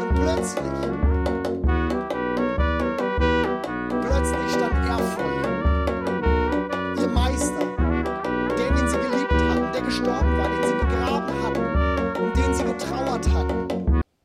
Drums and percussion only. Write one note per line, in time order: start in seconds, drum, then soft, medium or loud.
0.10 davul low loud
0.24 davul high soft
0.37 davul high medium
0.47 davul high soft
0.57 davul high medium
0.71 davul high soft
0.83 davul high medium
0.93 davul high soft
1.03 davul low loud
1.14 davul high soft
1.26 davul high medium
1.35 davul high soft
1.45 davul high medium
1.55 davul high soft
1.64 davul low loud
1.90 davul high medium
2.01 davul high soft
2.10 davul high medium
2.37 davul high medium
2.49 davul high soft
2.58 davul low medium
2.68 davul high soft
2.80 davul high medium
2.89 davul high soft
2.98 davul high medium
3.17 davul low medium
3.44 davul high medium
3.64 davul high medium
3.90 davul high medium
4.00 davul high soft
4.10 davul low medium
4.22 davul high soft
4.33 davul high medium
4.44 davul high soft
4.53 davul high medium
4.72 davul low medium
4.98 davul high medium
5.09 davul high soft
5.19 davul high medium
5.44 davul high medium
5.65 davul low loud
5.75 davul high soft
5.87 davul high medium
5.97 davul high soft
6.07 davul high medium
6.26 davul low loud
6.52 davul high medium
6.73 davul high medium
6.85 davul high soft
6.97 davul high medium
7.16 davul low loud
7.28 davul high soft
7.41 davul high medium
7.52 davul high soft
7.61 davul high medium
7.70 davul high soft
7.78 davul low medium
8.06 davul high medium
8.16 davul high soft
8.25 davul high medium
8.50 davul high medium
8.60 davul high soft
8.70 davul low loud
8.83 davul high soft
8.94 davul high medium
9.04 davul high soft
9.13 davul high medium
9.31 davul low medium
9.57 davul high medium
9.67 davul high soft
9.77 davul high medium
10.14 davul high soft
10.21 davul low loud
10.33 davul high soft
10.45 davul high medium
10.54 davul high soft
10.63 davul high medium
10.82 davul low medium
11.07 davul high medium
11.19 davul high soft
11.28 davul high medium
11.55 davul high medium
11.65 davul high soft
11.74 davul low loud
11.86 davul high soft
11.97 davul high medium
12.06 davul high soft
12.15 davul high medium
12.34 davul low medium
12.47 davul high soft
12.60 davul high medium
12.70 davul high soft
12.81 davul high medium
12.94 davul high soft
13.07 davul high medium
13.16 davul high soft
13.26 davul low loud
13.39 davul high soft
13.49 davul high medium
13.60 davul high soft
13.70 davul high medium
13.80 davul high soft
13.87 davul low loud